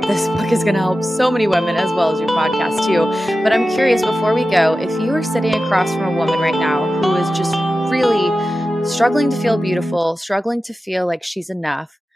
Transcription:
Already playing: E3 C4
0.03 A3 A4
1.53 C5
1.78 A4
2.03 F#3 D4 A4
2.28 B4
2.53 A4
2.78 A4
3.28 G4
3.53 F#4
3.78 F#4
4.03 E3 C4 A4
5.53 C5
5.78 G4
6.03 G3 G4
6.28 B4
6.53 A4
7.03 G4
7.53 G4
8.03 G#3 B3 G#4

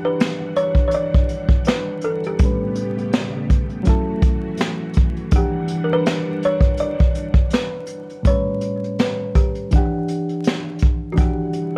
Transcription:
Already playing: E3 G3 D4 G4 F#5
0.05 B4
0.20 snare, closed hi-hat
0.56 C#5, closed hi-hat
0.75 kick, closed hi-hat
0.88 C#5, closed hi-hat
0.94 D5
1.14 kick
1.29 closed hi-hat
1.49 kick, closed hi-hat
1.65 B4, snare, closed hi-hat
2.01 A4, closed hi-hat
2.24 G4, closed hi-hat
2.39 A2 C#3 G3 A3 B3 G4, kick, closed hi-hat
2.43 C#4 B4
2.75 closed hi-hat
2.98 closed hi-hat
3.13 snare, closed hi-hat
3.50 kick, closed hi-hat
3.70 closed hi-hat
3.83 E3 F#3 C#4 F#4, closed hi-hat
3.87 E4 A4, kick
4.22 kick, closed hi-hat
4.57 snare, closed hi-hat
4.93 kick, closed hi-hat
5.16 closed hi-hat
5.31 E3 G3 D4 F#5, kick, closed hi-hat
5.36 G4 F#5
5.68 closed hi-hat
5.84 A#4
5.93 B4
6.06 snare, closed hi-hat
6.42 C#5, closed hi-hat
6.61 kick, closed hi-hat
6.77 D5, closed hi-hat
7.00 kick
7.15 closed hi-hat
7.34 kick
7.50 B4, snare, closed hi-hat
7.86 closed hi-hat
8.09 closed hi-hat
8.23 A2 G3, kick, closed hi-hat
8.27 C#4 B4 C#5
8.61 closed hi-hat
8.84 closed hi-hat
8.99 B4, snare, closed hi-hat
9.35 G4, kick, closed hi-hat
9.55 closed hi-hat
9.71 E3 D4, kick, closed hi-hat
9.76 G4 F#5
10.08 closed hi-hat
10.29 closed hi-hat
10.44 snare, closed hi-hat
10.79 kick, closed hi-hat
11.12 E3 D4 F#4
11.17 D3 G3 E4 G4 F#5, kick, closed hi-hat
11.53 closed hi-hat

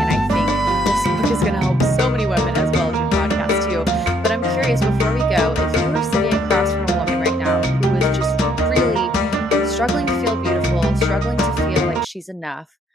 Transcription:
Already playing: F#3 F#4 A4 A5
0.10 G1, high bongo, low bongo, high conga, maracas
0.29 D3 D4 D5 B5, high bongo, high conga, maracas
0.48 D3 D4 D5, high bongo, high conga, claves, maracas
0.67 F3 F4 G4, high bongo, high conga, maracas
0.86 high bongo, high conga, maracas
1.04 D2 F3 F4 G4, high conga, claves, maracas
1.23 D3 D4 D5, high bongo, high conga, maracas
1.42 F3 F4 G4, low bongo, high conga, maracas
1.61 C2, low conga, claves, maracas
1.80 D#3 D#4 D#5, low bongo, low conga, maracas
1.98 D#3, cowbell, high conga, claves, maracas
2.18 D#4 D#5 D#6, high conga, maracas
2.37 D3 A#3 A#4 A#5, cowbell, high conga, maracas
2.54 D#2 D#3 D#4 D#5, cowbell, high conga, maracas
2.73 F3, cowbell, high conga, low conga, claves, maracas
2.93 A#3 A#4 A#5, high conga, maracas
3.11 D2 G3, cowbell, high conga, maracas
3.30 D3 D4 D5, cowbell, high conga, maracas
3.49 D3 G3 D4 D5, cowbell, high conga, claves, maracas
3.69 high conga, maracas
3.87 F3 F4 F5, cowbell, high conga, maracas
4.05 F2 F3, cowbell, high conga, claves, maracas
4.25 C4 C5 C6, cowbell, high conga, maracas
4.43 D#3 F3 D#4 D#5, high conga, maracas
4.62 C2, cowbell, high conga, claves, maracas
4.81 G3 G4 G5, cowbell, high conga, maracas
5.00 D#3, cowbell, high conga, claves, maracas
5.19 D#4 D#5 D#6, high conga, maracas
5.38 D3 A#3 A#4 A#5, cowbell, high conga, maracas
5.56 D#2 D#3 D#4 D#5, cowbell, high conga, maracas
5.74 F3, cowbell, high conga, low conga, claves, maracas
5.94 A#3 A#4 A#5, high conga, maracas
6.13 D2 G3, cowbell, high conga, maracas
6.31 D3 D4 D5, cowbell, high conga, maracas
6.50 D3 G3 D4 D5, cowbell, high conga, claves, maracas
6.69 high conga, maracas
6.88 F3 F4 F5, cowbell, high conga, maracas
7.07 F2 F3, cowbell, high conga, claves, maracas
7.25 C4 C5 C6, cowbell, high conga, maracas
7.45 D#3 F3 D#4 D#5, high conga, maracas
7.63 C2, cowbell, high conga, claves, maracas
7.83 G3 G4 G5, cowbell, high conga, maracas
8.01 D#3, cowbell, high conga, claves, maracas
8.20 D#4 D#5 D#6, high conga, maracas
8.39 D3 A#3 A#4 A#5, cowbell, high conga, maracas
8.57 D#2 D#3 D#4 D#5, cowbell, high conga, maracas
8.76 F3, cowbell, high conga, low conga, claves, maracas
8.95 A#3 A#4 A#5, high conga, maracas
9.13 D2 G3, cowbell, high conga, maracas
9.33 D3 D4 D5, cowbell, high conga, maracas
9.51 D3 G3 D4 D5, cowbell, high conga, claves, maracas
9.71 high conga, maracas
9.89 F3 F4 F5, cowbell, high conga, maracas
10.07 F2 F3, cowbell, high conga, claves, maracas
10.26 C4 C5 C6, cowbell, high conga, maracas
10.44 D#3 F3 D#4 D#5, high conga, maracas
10.63 C2, cowbell, high conga, claves, maracas
10.82 G3 G4 G5, cowbell, high conga, maracas
11.00 D#3, cowbell, high conga, claves, maracas
11.21 D#4 D#5 D#6, high conga, maracas
11.38 D3 A#3 A#4 A#5, cowbell, high conga, maracas
11.57 D#2 D#3 D#4 D#5, cowbell, high conga, maracas
11.76 F3, cowbell, high conga, low conga, claves, maracas
11.95 A#3 A#4 A#5, high conga, maracas

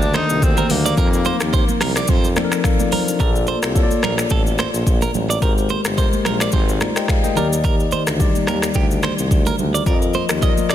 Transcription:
Already playing: D2 D#3 A#3 D4 G4
0.02 shaker
0.13 D#3 A#3 D4 D#4 A4 C5, finger snap, cross-stick, high conga, shaker
0.22 A#4
0.30 C2, shaker
0.42 D2 C4, kick, shaker
0.57 A#4, high conga, shaker
0.70 D2 A#3, open hi-hat, low conga, shaker
0.86 D5, shaker
0.96 F2 F3 C4 D#4 A#4, kick, shaker
1.13 shaker
1.25 C5, high conga, shaker
1.40 D#2, finger snap, cross-stick, shaker
1.53 C5, kick, shaker
1.69 high conga, shaker
1.81 C2 A#4, finger snap, cross-stick, open hi-hat, low conga, shaker
1.96 D5, finger snap, cross-stick, shaker
2.08 F2 C5, kick, low conga, shaker
2.24 shaker
2.35 F3 C4 D#4 A4 D5, finger snap, cross-stick, high conga, shaker
2.44 A#4
2.52 finger snap, cross-stick, shaker
2.64 A4 F5, finger snap, kick, cross-stick, shaker
2.80 F4 D5, high conga, shaker
2.92 D#4 A#4 C5, open hi-hat, low conga, shaker
3.07 D4 A#4, shaker
3.19 A#1 A#3 F4 A4 A#4 D5, kick, shaker
3.35 shaker
3.47 C5, high conga, shaker
3.63 C2, finger snap, cross-stick, shaker
3.74 A#3 F4 A4 C#5, kick, shaker
3.83 D5
3.91 high conga, shaker
4.03 A#1 A#4, finger snap, cross-stick, low conga, shaker
4.18 finger snap, cross-stick, shaker
4.30 A1 A4, kick, low conga, shaker
4.47 shaker
4.58 C5, finger snap, cross-stick, high conga, shaker
4.74 A#1, shaker
4.87 A#1, kick, shaker
5.02 A#4, high conga, shaker
5.14 A1, low conga, shaker
5.30 D5, shaker
5.41 G#1 G#3 G4 A#4 C5, kick, shaker
5.58 shaker
5.69 C5, high conga, shaker
5.85 G1, finger snap, cross-stick, shaker
5.96 G#3 G4 A#4 C5, kick, shaker
6.13 high conga, shaker
6.25 A#1 A#4, finger snap, cross-stick, low conga, shaker
6.40 D5, finger snap, cross-stick, shaker
6.52 G#1 C5, kick, low conga, shaker
6.68 D#4 C5, shaker
6.80 F4 D5 A#5, finger snap, cross-stick, high conga, shaker
6.96 G4 D#5 G5, finger snap, cross-stick, shaker
7.08 G#4 F5, finger snap, kick, cross-stick, shaker
7.24 A#4 D#5 G5, high conga, shaker
7.35 D#2 D#3 D#4 G4 A#4 D5, low conga, shaker
7.53 shaker
7.64 A#4, kick, shaker
7.80 shaker
7.91 C5, high conga, shaker
8.07 D2, finger snap, cross-stick, shaker
8.18 G3 D#4 G4 D5, kick, shaker
8.35 high conga, shaker
8.47 D#2 A#4, finger snap, cross-stick, low conga, shaker
8.62 finger snap, cross-stick, shaker
8.74 D2 G4, kick, low conga, shaker
8.91 shaker
9.03 C5, finger snap, cross-stick, high conga, shaker
9.18 C2, shaker
9.31 D2, kick, shaker
9.46 A#4, high conga, shaker
9.59 D2, low conga, shaker
9.74 D5, shaker
9.85 F2 F3 F4 A#4 D5, kick, shaker
9.94 D#5
10.02 shaker
10.14 C5, high conga, shaker
10.29 D#2, finger snap, cross-stick, shaker
10.41 F3 F4 A#4 D5 D#5, kick, shaker
10.50 D#5
10.57 high conga, shaker
10.69 C2 D5, finger snap, cross-stick, shaker

